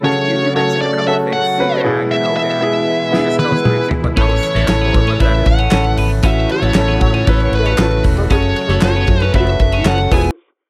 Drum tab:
RD |----------------|----------------|xxxxx-xxx-xxxxxx|x-xxx-xxxxxxxxxx|
HH |----------------|----------------|--------------o-|p-------------o-|
CP |----------------|----------------|----x-------x---|----x-------x---|
SD |----------------|--------o-------|---oo-------o---|----o-------o---|
T1 |----------------|----------oo----|----------------|----------------|
T2 |----------------|------------o---|----------------|----------------|
FT |----------------|--------------oo|----------------|----------------|
BD |----------------|----------------|o-----o-o-o-----|o-----o-o-----o-|

RD |xxxxx-xxxxxxxxxx|
HH |p-------------o-|
CP |----x-------x---|
SD |---oo-------o---|
T1 |----------------|
T2 |----------------|
FT |----------------|
BD |o-----o-o-o---o-|